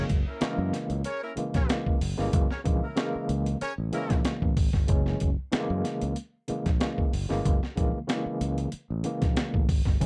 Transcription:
Already playing: tine electric piano C#3 E3 G#3 A#3
0.09 fingered electric bass F#1, kick, closed hi-hat
0.28 horn section A#3 C#4 E4 A#4
0.41 tine electric piano C#3 E3 G#3 A#3, muted fingered electric bass stroke, snare, closed hi-hat
0.58 fingered electric bass F#2
0.73 snare, closed hi-hat
0.90 fingered electric bass C#2, closed hi-hat
1.04 horn section C#4 G#4 A#4 C#5, closed hi-hat
1.23 horn section A#3 C#4 E4 A#4
1.36 tine electric piano C#3 E3 G#3 A#3, muted fingered electric bass stroke, closed hi-hat
1.54 fingered electric bass A#1, horn section C#4 G#4 A#4 C#5, kick, snare, closed hi-hat
1.68 tine electric piano C#3 E3 G#3 A#3, snare, closed hi-hat
1.86 kick
2.01 fingered electric bass F#1, open hi-hat
2.17 fingered electric bass G1, tine electric piano C#3 E3 G#3 A#3, snare
2.33 fingered electric bass F#1, kick, closed hi-hat
2.51 horn section C#4 G#4 A#4 C#5, snare
2.64 fingered electric bass A#1, tine electric piano C#3 E3 G#3 A#3, kick, closed hi-hat
2.83 horn section A#3 C#4 E4 A#4
2.96 tine electric piano C#3 E3 G#3 A#3, snare, closed hi-hat
3.15 muted fingered electric bass stroke
3.29 fingered electric bass C#2, closed hi-hat
3.46 closed hi-hat
3.61 horn section C#4 G#4 A#4 C#5, muted fingered electric bass stroke, closed hi-hat
3.78 fingered electric bass A1
3.92 tine electric piano C#3 E3 G#3 A#3, horn section A#3 C#4 E4 A#4, closed hi-hat
4.10 fingered electric bass A#1, kick, snare, closed hi-hat
4.25 snare, closed hi-hat
4.42 fingered electric bass A1, kick
4.57 fingered electric bass G#1, kick, open hi-hat
4.73 fingered electric bass G1, kick, snare
4.87 fingered electric bass F#1, tine electric piano C#3 E3 G#3 C#4, kick, closed hi-hat
5.06 snare
5.20 fingered electric bass F#1, kick, closed hi-hat
5.52 tine electric piano C#3 E3 G#3 A3, muted fingered electric bass stroke, snare, closed hi-hat
5.60 tine electric piano A#3
5.70 fingered electric bass F#2
5.85 snare, closed hi-hat
6.01 fingered electric bass C#2, closed hi-hat
6.16 closed hi-hat
6.48 tine electric piano C#3 E3 G#3 A#3, muted fingered electric bass stroke, closed hi-hat
6.66 fingered electric bass A#1, kick, snare, closed hi-hat
6.80 tine electric piano C#3 E3 G#3 A#3, snare, closed hi-hat
6.98 kick
7.13 fingered electric bass F#1, open hi-hat
7.29 fingered electric bass G1, tine electric piano C#3 E3 G#3 A#3, snare
7.45 fingered electric bass F#1, kick, closed hi-hat
7.63 snare
7.76 fingered electric bass A#1, tine electric piano C#3 E3 G#3 A#3, kick, closed hi-hat
8.07 tine electric piano C#3 E3 G#3 A#3, snare, closed hi-hat
8.26 muted fingered electric bass stroke
8.41 fingered electric bass C#2, closed hi-hat
8.58 closed hi-hat
8.72 muted fingered electric bass stroke, closed hi-hat
8.90 fingered electric bass A1
9.04 tine electric piano C#3 E3 G#3 A#3, closed hi-hat
9.22 fingered electric bass A#1, kick, snare, closed hi-hat
9.36 snare, closed hi-hat
9.54 fingered electric bass A1, kick
9.68 fingered electric bass G#1, kick, open hi-hat
9.85 fingered electric bass G1, kick, snare
10.00 fingered electric bass F#1, tine electric piano C#3 E3 G#3 C#4, kick, closed hi-hat

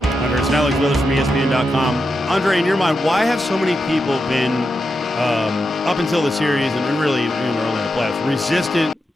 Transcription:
0.02 picked electric bass C#2, overdriven electric guitar C#3 G#3 C#4, kick, floor tom
0.37 floor tom
0.49 snare, mid tom
0.70 overdriven electric guitar C#3 G#3 C#4, floor tom
0.94 picked electric bass C#2, kick, floor tom
1.17 mid tom
1.29 floor tom
1.39 overdriven electric guitar C#3 G#3 C#4
1.83 overdriven electric guitar D#2 A#2 D#3 F#3 A#3 D#4
2.07 overdriven electric guitar D#3 F#3 A#3 D#4
2.29 overdriven electric guitar D#2 A#2 D#3 F#3 A#3 D#4
2.97 overdriven electric guitar D#3 F#3 A#3 D#4
3.20 overdriven electric guitar D#3 F#3 A#3 D#4
3.42 overdriven electric guitar D#3 F#3 A#3 D#4
3.65 overdriven electric guitar D#2 A#2 D#3 F#3 A#3 D#4
3.88 overdriven electric guitar D#3 F#3 A#3 D#4
4.11 overdriven electric guitar D#2 A#2 D#3 F#3 A#3 D#4
4.80 overdriven electric guitar D#3 F#3 A#3 D#4
5.02 overdriven electric guitar D#3 F#3 A#3 D#4
5.25 overdriven electric guitar D#3 F#3 A#3 D#4
5.48 overdriven electric guitar G#2 D#3 G#3 C4 D#4
5.70 overdriven electric guitar G#3 C4 D#4
5.93 overdriven electric guitar G#2 D#3 G#3 C4 D#4
6.62 overdriven electric guitar G#3 C4 D#4
6.84 overdriven electric guitar D#3 G#3 C4 D#4
7.07 overdriven electric guitar G#3 C4 D#4
7.29 overdriven electric guitar G#2 D#3 G#3 C4 D#4
7.51 overdriven electric guitar G#3 C4 D#4
7.74 overdriven electric guitar G#2 D#3 G#3 C4 D#4
8.42 overdriven electric guitar G#3 C4 D#4
8.64 overdriven electric guitar D#3 G#3 C4 D#4
8.88 overdriven electric guitar C4 D#4

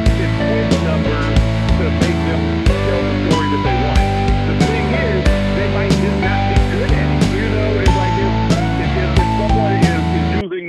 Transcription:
Already playing: electric slide guitar E5
0.05 picked electric bass A1, distorted electric guitar A2 E3 A3 C#4, steel-string acoustic guitar A2 F#3 A3 E4, kick, open hi-hat
0.09 distorted electric guitar E4, steel-string acoustic guitar A4
0.39 picked electric bass A1, electric slide guitar D5
0.71 picked electric bass E2, steel-string acoustic guitar A2 F#3 A3 C#4 E4 A4, electric slide guitar C#5, snare, open hi-hat
1.04 picked electric bass A1, distorted electric guitar A2 E3 A3 C#4 E4, steel-string acoustic guitar A3 C#4 E4 A4, electric slide guitar C#5
1.21 snare
1.35 picked electric bass A1, steel-string acoustic guitar A3 C#4 E4 A4, kick, open hi-hat
1.68 picked electric bass E2, steel-string acoustic guitar A3 C#4 E4 A4, kick
2.01 picked electric bass E2, steel-string acoustic guitar A2 F#3 A3 C#4 E4 A4, snare, open hi-hat
2.65 picked electric bass G1, distorted electric guitar G2 D3 G3 B3, steel-string acoustic guitar G3 D4 G4 B4, kick, open hi-hat
2.69 distorted electric guitar D4, electric slide guitar D5
3.01 picked electric bass G1
3.12 electric slide guitar C#5
3.31 picked electric bass G1, steel-string acoustic guitar G3 D4 G4 B4, electric slide guitar B5, snare, open hi-hat
3.63 picked electric bass B1, distorted electric guitar G2 D3 G3 B3 D4, steel-string acoustic guitar D4 G4 B4, electric slide guitar G5
3.67 distorted electric guitar G3
3.95 picked electric bass G1, steel-string acoustic guitar G3 D4 G4, electric slide guitar G5, kick, open hi-hat
4.00 steel-string acoustic guitar B4
4.28 picked electric bass G1, steel-string acoustic guitar D4 G4 B4, kick
4.60 picked electric bass D2, steel-string acoustic guitar G3 D4 G4 B4, distorted electric guitar B3, electric slide guitar F#5, snare, open hi-hat
4.93 electric slide guitar E5
5.25 picked electric bass G1, distorted electric guitar G2 D3 G3 B3 D4, steel-string acoustic guitar G3 D4 G4 B4, electric slide guitar D5, kick, open hi-hat
5.59 picked electric bass G1
5.90 picked electric bass D2, steel-string acoustic guitar G3 D4 G4, snare, open hi-hat
5.94 steel-string acoustic guitar B4
6.23 picked electric bass G1, distorted electric guitar D3 G3 B3 D4, steel-string acoustic guitar D4 G4 B4, electric slide guitar G5
6.27 distorted electric guitar G2 G3
6.56 picked electric bass G1, steel-string acoustic guitar G3 D4 G4 B4, kick, open hi-hat
6.88 picked electric bass D2, steel-string acoustic guitar D4 G4 B4, kick
7.21 picked electric bass G1, steel-string acoustic guitar G3 D4 G4 B4, distorted electric guitar B3, snare, open hi-hat
7.85 picked electric bass A1, distorted electric guitar A2 E3 A3 C#4, steel-string acoustic guitar A2 F#3 A3 C#4 A4, electric slide guitar A5, kick, crash
7.89 steel-string acoustic guitar E4, distorted electric guitar E4
8.21 picked electric bass A1
8.50 picked electric bass A1, steel-string acoustic guitar A2 F#3 A3 C#4 E4 A4, electric slide guitar F#5, snare, open hi-hat
8.82 picked electric bass C#2, distorted electric guitar E3 A3 C#4 E4, steel-string acoustic guitar A3 C#4 E4 A4
8.87 distorted electric guitar A2
8.98 electric slide guitar E5
9.16 picked electric bass A1, steel-string acoustic guitar A3 C#4 E4, electric slide guitar A5, kick, open hi-hat
9.20 steel-string acoustic guitar A4
9.48 picked electric bass A1, steel-string acoustic guitar A3 C#4 E4 A4, electric slide guitar G5, kick
9.81 picked electric bass E2, steel-string acoustic guitar A2 F#3 A3 C#4 E4 A4, electric slide guitar F#5, snare, open hi-hat

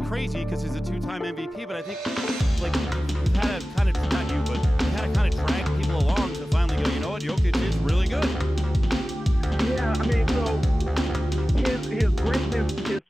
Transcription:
Already playing: wobble bass D1
0.00 felt piano D4
0.18 felt piano A4
0.35 felt piano D5
0.52 felt piano A4
0.69 felt piano D4
0.86 felt piano F4
1.03 felt piano D4
1.20 felt piano A4
1.38 felt piano F4
1.55 felt piano D5
1.72 felt piano D5, reverse cymbal
1.89 felt piano D5
2.06 felt piano E4, snare
2.18 snare
2.23 felt piano A4
2.29 snare
2.40 wobble bass D2, analog synth pad D3 A3 F4 A4, kick, closed hi-hat, crash
2.58 closed hi-hat
2.75 snare, closed hi-hat
2.83 snare
2.92 wobble bass D2, closed hi-hat
3.09 snare, closed hi-hat
3.26 kick, closed hi-hat
3.35 snare
3.43 snare, closed hi-hat
3.60 open hi-hat
3.78 kick, closed hi-hat
3.95 wobble bass D2, closed hi-hat
4.03 snare
4.12 snare, closed hi-hat
4.29 wobble bass D2, closed hi-hat
4.46 closed hi-hat
4.55 snare
4.63 kick, closed hi-hat
4.80 wobble bass D2, snare, closed hi-hat
4.98 open hi-hat
5.15 wobble bass D2, kick, closed hi-hat
5.32 closed hi-hat
5.49 snare, closed hi-hat
5.58 snare
5.66 wobble bass D2, closed hi-hat
5.83 snare, closed hi-hat
6.00 kick, closed hi-hat
6.09 snare
6.18 snare, closed hi-hat
6.35 open hi-hat
6.52 kick, closed hi-hat
6.69 wobble bass D2, closed hi-hat
6.78 snare
6.86 snare, closed hi-hat
7.03 closed hi-hat
7.20 closed hi-hat
7.29 snare
7.38 kick, closed hi-hat
7.55 wobble bass A1, snare, closed hi-hat
7.72 open hi-hat
7.89 wobble bass D2, analog synth pad G4, kick, closed hi-hat
8.06 closed hi-hat
8.23 snare, closed hi-hat
8.32 snare
8.40 wobble bass D2, closed hi-hat
8.58 snare, closed hi-hat
8.75 kick, closed hi-hat
8.83 snare
8.92 snare, closed hi-hat
9.09 open hi-hat
9.26 kick, closed hi-hat
9.43 wobble bass D2, closed hi-hat
9.52 snare
9.60 snare, closed hi-hat
9.78 wobble bass D2, closed hi-hat
9.95 closed hi-hat
10.03 snare
10.12 kick, closed hi-hat
10.29 wobble bass D2, snare, closed hi-hat
10.46 open hi-hat
10.63 wobble bass D2, kick, closed hi-hat
10.80 closed hi-hat
10.98 snare, closed hi-hat
11.06 snare
11.15 wobble bass D2, closed hi-hat
11.32 snare, closed hi-hat
11.49 kick, closed hi-hat
11.58 snare
11.66 snare, closed hi-hat
11.83 open hi-hat
12.00 kick, closed hi-hat
12.18 wobble bass D2, closed hi-hat
12.26 snare
12.35 snare, closed hi-hat
12.43 snare
12.52 wobble bass D2, closed hi-hat
12.69 closed hi-hat, swell
12.78 snare
12.86 snare, closed hi-hat

